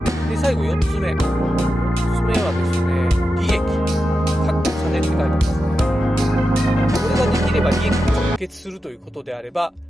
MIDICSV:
0, 0, Header, 1, 5, 480
1, 0, Start_track
1, 0, Key_signature, -4, "major"
1, 0, Tempo, 764331
1, 761, Time_signature, 6, 3, 24, 8
1, 5250, End_track
2, 0, Start_track
2, 0, Title_t, "Upright piano"
2, 0, Program_c, 0, 0
2, 0, Control_c, 0, 64, 127
2, 0, Note_on_c, 0, 44, 51
2, 0, Note_on_c, 0, 58, 58
2, 0, Note_on_c, 0, 60, 49
2, 0, Note_on_c, 0, 63, 49
2, 0, Note_on_c, 0, 67, 51
2, 0, Note_on_c, 0, 68, 62
2, 726, Note_off_c, 0, 58, 0
2, 731, Note_off_c, 0, 60, 0
2, 736, Note_on_c, 0, 58, 58
2, 737, Note_off_c, 0, 63, 0
2, 739, Note_off_c, 0, 67, 0
2, 745, Note_off_c, 0, 68, 0
2, 745, Note_on_c, 0, 60, 52
2, 755, Note_on_c, 0, 46, 57
2, 756, Note_on_c, 0, 62, 55
2, 765, Note_on_c, 0, 67, 55
2, 769, Control_c, 0, 64, 0
2, 774, Note_off_c, 0, 44, 0
2, 774, Note_on_c, 0, 68, 66
2, 886, Control_c, 0, 64, 127
2, 1454, Note_off_c, 0, 46, 0
2, 2164, Note_off_c, 0, 58, 0
2, 2168, Note_off_c, 0, 60, 0
2, 2174, Note_off_c, 0, 62, 0
2, 2179, Note_off_c, 0, 67, 0
2, 2183, Note_off_c, 0, 68, 0
2, 2189, Note_on_c, 0, 56, 73
2, 2196, Note_on_c, 0, 60, 64
2, 2199, Note_on_c, 0, 63, 68
2, 2201, Note_on_c, 0, 51, 71
2, 2202, Note_on_c, 0, 68, 62
2, 2208, Note_on_c, 0, 72, 79
2, 2210, Control_c, 0, 64, 0
2, 2319, Control_c, 0, 64, 127
2, 2895, Note_off_c, 0, 51, 0
2, 2914, Note_off_c, 0, 63, 0
2, 2915, Note_off_c, 0, 56, 0
2, 2918, Note_off_c, 0, 60, 0
2, 2918, Note_on_c, 0, 61, 79
2, 2921, Note_off_c, 0, 68, 0
2, 2924, Note_off_c, 0, 72, 0
2, 2924, Note_on_c, 0, 63, 69
2, 2925, Note_on_c, 0, 65, 69
2, 2926, Note_on_c, 0, 51, 78
2, 2930, Control_c, 0, 64, 0
2, 2934, Note_on_c, 0, 66, 56
2, 2939, Note_on_c, 0, 70, 81
2, 2968, Note_off_c, 0, 66, 0
2, 2972, Note_on_c, 0, 67, 69
2, 3055, Control_c, 0, 64, 127
2, 3618, Note_off_c, 0, 51, 0
2, 3628, Note_off_c, 0, 63, 0
2, 3631, Note_on_c, 0, 60, 79
2, 3632, Note_off_c, 0, 65, 0
2, 3637, Note_on_c, 0, 63, 69
2, 3639, Note_off_c, 0, 61, 0
2, 3640, Note_on_c, 0, 44, 72
2, 3641, Note_on_c, 0, 65, 67
2, 3646, Note_on_c, 0, 68, 70
2, 3649, Note_off_c, 0, 70, 0
2, 3649, Control_c, 0, 64, 0
2, 3655, Note_on_c, 0, 72, 81
2, 3666, Note_off_c, 0, 67, 0
2, 3752, Control_c, 0, 64, 127
2, 4334, Note_off_c, 0, 44, 0
2, 4353, Note_on_c, 0, 62, 66
2, 4354, Note_off_c, 0, 60, 0
2, 4357, Note_off_c, 0, 63, 0
2, 4358, Note_off_c, 0, 68, 0
2, 4360, Note_off_c, 0, 65, 0
2, 4360, Note_on_c, 0, 64, 56
2, 4364, Note_on_c, 0, 52, 62
2, 4365, Note_on_c, 0, 66, 57
2, 4366, Note_off_c, 0, 72, 0
2, 4366, Control_c, 0, 64, 0
2, 4367, Note_on_c, 0, 68, 58
2, 4371, Note_on_c, 0, 71, 74
2, 4463, Control_c, 0, 64, 127
2, 5052, Note_on_c, 0, 61, 55
2, 5055, Note_off_c, 0, 52, 0
2, 5057, Note_off_c, 0, 64, 0
2, 5065, Note_off_c, 0, 68, 0
2, 5067, Note_on_c, 0, 64, 48
2, 5072, Note_on_c, 0, 45, 51
2, 5074, Note_off_c, 0, 62, 0
2, 5074, Note_on_c, 0, 68, 56
2, 5080, Note_off_c, 0, 66, 0
2, 5083, Note_off_c, 0, 71, 0
2, 5083, Note_on_c, 0, 69, 49
2, 5087, Control_c, 0, 64, 0
2, 5095, Note_on_c, 0, 70, 51
2, 5126, Note_off_c, 0, 70, 0
2, 5130, Note_on_c, 0, 71, 66
2, 5188, Control_c, 0, 64, 127
2, 5250, Note_off_c, 0, 45, 0
2, 5250, Note_off_c, 0, 61, 0
2, 5250, Note_off_c, 0, 64, 0
2, 5250, Note_off_c, 0, 68, 0
2, 5250, Note_off_c, 0, 69, 0
2, 5250, Note_off_c, 0, 71, 0
2, 5250, End_track
3, 0, Start_track
3, 0, Title_t, "Tonewheel organ"
3, 0, Program_c, 1, 16
3, 45, Note_on_c, 1, 63, 72
3, 264, Note_on_c, 1, 60, 81
3, 290, Note_off_c, 1, 63, 0
3, 322, Note_off_c, 1, 60, 0
3, 380, Note_on_c, 1, 63, 79
3, 457, Note_on_c, 1, 68, 63
3, 461, Note_off_c, 1, 63, 0
3, 510, Note_off_c, 1, 68, 0
3, 512, Note_on_c, 1, 67, 79
3, 741, Note_on_c, 1, 50, 52
3, 742, Note_on_c, 1, 60, 53
3, 743, Note_on_c, 1, 53, 48
3, 743, Note_on_c, 1, 56, 47
3, 749, Note_on_c, 1, 65, 85
3, 764, Note_off_c, 1, 67, 0
3, 859, Note_off_c, 1, 65, 0
3, 996, Note_on_c, 1, 65, 88
3, 1070, Note_off_c, 1, 50, 0
3, 1070, Note_off_c, 1, 60, 0
3, 1071, Note_off_c, 1, 53, 0
3, 1071, Note_off_c, 1, 56, 0
3, 2174, Note_off_c, 1, 65, 0
3, 2190, Note_on_c, 1, 56, 47
3, 2192, Note_on_c, 1, 51, 53
3, 2192, Note_on_c, 1, 60, 60
3, 2890, Note_off_c, 1, 56, 0
3, 2891, Note_off_c, 1, 51, 0
3, 2891, Note_off_c, 1, 60, 0
3, 2908, Note_on_c, 1, 53, 54
3, 2918, Note_on_c, 1, 55, 49
3, 2926, Note_on_c, 1, 61, 57
3, 3609, Note_off_c, 1, 53, 0
3, 3613, Note_off_c, 1, 55, 0
3, 3618, Note_off_c, 1, 61, 0
3, 3630, Note_on_c, 1, 53, 55
3, 3641, Note_on_c, 1, 60, 60
3, 3642, Note_on_c, 1, 58, 50
3, 3882, Note_on_c, 1, 68, 76
3, 3992, Note_off_c, 1, 68, 0
3, 4008, Note_on_c, 1, 72, 84
3, 4060, Note_off_c, 1, 72, 0
3, 4123, Note_on_c, 1, 75, 97
3, 4233, Note_off_c, 1, 75, 0
3, 4247, Note_on_c, 1, 72, 92
3, 4299, Note_off_c, 1, 72, 0
3, 4329, Note_off_c, 1, 53, 0
3, 4334, Note_off_c, 1, 60, 0
3, 4335, Note_off_c, 1, 58, 0
3, 4341, Note_on_c, 1, 54, 54
3, 4344, Note_on_c, 1, 56, 48
3, 4348, Note_on_c, 1, 62, 55
3, 4366, Note_on_c, 1, 68, 84
3, 4585, Note_off_c, 1, 68, 0
3, 4611, Note_on_c, 1, 71, 102
3, 5043, Note_off_c, 1, 54, 0
3, 5044, Note_off_c, 1, 56, 0
3, 5047, Note_off_c, 1, 62, 0
3, 5054, Note_on_c, 1, 57, 50
3, 5058, Note_off_c, 1, 71, 0
3, 5062, Note_on_c, 1, 59, 60
3, 5064, Note_on_c, 1, 68, 86
3, 5067, Note_on_c, 1, 61, 62
3, 5250, Note_off_c, 1, 57, 0
3, 5250, Note_off_c, 1, 59, 0
3, 5250, Note_off_c, 1, 61, 0
3, 5250, Note_off_c, 1, 68, 0
3, 5250, End_track
4, 0, Start_track
4, 0, Title_t, "Picked electric bass"
4, 0, Program_c, 2, 34
4, 36, Note_on_c, 2, 39, 80
4, 734, Note_off_c, 2, 39, 0
4, 755, Note_on_c, 2, 34, 83
4, 1453, Note_off_c, 2, 34, 0
4, 1474, Note_on_c, 2, 41, 83
4, 2199, Note_off_c, 2, 41, 0
4, 2199, Note_on_c, 2, 39, 101
4, 2895, Note_off_c, 2, 39, 0
4, 2927, Note_on_c, 2, 39, 97
4, 3637, Note_on_c, 2, 32, 100
4, 3646, Note_off_c, 2, 39, 0
4, 4332, Note_off_c, 2, 32, 0
4, 4358, Note_on_c, 2, 28, 100
4, 5051, Note_off_c, 2, 28, 0
4, 5080, Note_on_c, 2, 33, 84
4, 5250, Note_off_c, 2, 33, 0
4, 5250, End_track
5, 0, Start_track
5, 0, Title_t, "Drums"
5, 36, Note_on_c, 9, 42, 60
5, 48, Note_on_c, 9, 38, 99
5, 98, Note_off_c, 9, 42, 0
5, 111, Note_off_c, 9, 38, 0
5, 276, Note_on_c, 9, 42, 43
5, 339, Note_off_c, 9, 42, 0
5, 513, Note_on_c, 9, 36, 75
5, 513, Note_on_c, 9, 42, 64
5, 576, Note_off_c, 9, 36, 0
5, 576, Note_off_c, 9, 42, 0
5, 751, Note_on_c, 9, 42, 77
5, 754, Note_on_c, 9, 36, 85
5, 814, Note_off_c, 9, 42, 0
5, 817, Note_off_c, 9, 36, 0
5, 993, Note_on_c, 9, 42, 52
5, 1056, Note_off_c, 9, 42, 0
5, 1232, Note_on_c, 9, 42, 52
5, 1295, Note_off_c, 9, 42, 0
5, 1470, Note_on_c, 9, 42, 65
5, 1483, Note_on_c, 9, 38, 108
5, 1533, Note_off_c, 9, 42, 0
5, 1546, Note_off_c, 9, 38, 0
5, 1714, Note_on_c, 9, 42, 43
5, 1776, Note_off_c, 9, 42, 0
5, 1950, Note_on_c, 9, 42, 66
5, 1954, Note_on_c, 9, 36, 76
5, 2013, Note_off_c, 9, 42, 0
5, 2017, Note_off_c, 9, 36, 0
5, 2192, Note_on_c, 9, 42, 76
5, 2197, Note_on_c, 9, 36, 91
5, 2254, Note_off_c, 9, 42, 0
5, 2260, Note_off_c, 9, 36, 0
5, 2430, Note_on_c, 9, 42, 50
5, 2442, Note_on_c, 9, 54, 46
5, 2493, Note_off_c, 9, 42, 0
5, 2505, Note_off_c, 9, 54, 0
5, 2679, Note_on_c, 9, 42, 56
5, 2681, Note_on_c, 9, 54, 46
5, 2742, Note_off_c, 9, 42, 0
5, 2743, Note_off_c, 9, 54, 0
5, 2917, Note_on_c, 9, 42, 70
5, 2921, Note_on_c, 9, 54, 83
5, 2930, Note_on_c, 9, 38, 112
5, 2980, Note_off_c, 9, 42, 0
5, 2984, Note_off_c, 9, 54, 0
5, 2993, Note_off_c, 9, 38, 0
5, 3157, Note_on_c, 9, 42, 43
5, 3220, Note_off_c, 9, 42, 0
5, 3395, Note_on_c, 9, 42, 65
5, 3398, Note_on_c, 9, 36, 82
5, 3408, Note_on_c, 9, 54, 57
5, 3458, Note_off_c, 9, 42, 0
5, 3461, Note_off_c, 9, 36, 0
5, 3470, Note_off_c, 9, 54, 0
5, 3634, Note_on_c, 9, 42, 72
5, 3639, Note_on_c, 9, 36, 103
5, 3697, Note_off_c, 9, 42, 0
5, 3702, Note_off_c, 9, 36, 0
5, 3876, Note_on_c, 9, 42, 54
5, 3883, Note_on_c, 9, 54, 51
5, 3939, Note_off_c, 9, 42, 0
5, 3946, Note_off_c, 9, 54, 0
5, 4118, Note_on_c, 9, 42, 57
5, 4128, Note_on_c, 9, 54, 47
5, 4181, Note_off_c, 9, 42, 0
5, 4190, Note_off_c, 9, 54, 0
5, 4367, Note_on_c, 9, 54, 89
5, 4371, Note_on_c, 9, 38, 59
5, 4430, Note_off_c, 9, 54, 0
5, 4434, Note_off_c, 9, 38, 0
5, 4485, Note_on_c, 9, 38, 61
5, 4548, Note_off_c, 9, 38, 0
5, 4605, Note_on_c, 9, 38, 78
5, 4668, Note_off_c, 9, 38, 0
5, 4844, Note_on_c, 9, 38, 83
5, 4845, Note_on_c, 9, 54, 57
5, 4907, Note_off_c, 9, 38, 0
5, 4908, Note_off_c, 9, 54, 0
5, 4969, Note_on_c, 9, 38, 81
5, 5032, Note_off_c, 9, 38, 0
5, 5072, Note_on_c, 9, 49, 74
5, 5076, Note_on_c, 9, 36, 89
5, 5135, Note_off_c, 9, 49, 0
5, 5139, Note_off_c, 9, 36, 0
5, 5250, End_track
0, 0, End_of_file